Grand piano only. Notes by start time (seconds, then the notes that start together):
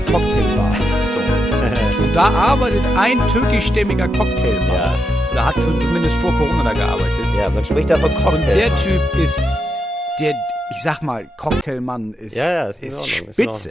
Already playing: F#3 A#3 A#4
0.07 D#3 G#3 B3 G#4
1.98 D#3 G#3 B3 G#4
3.88 F#3 B3 C#4 B4
5.55 F3 A#3 C#4 A#4
7.69 F3 G#3 C#4 G#4
11.50 G#3 C4 F4 G4 C5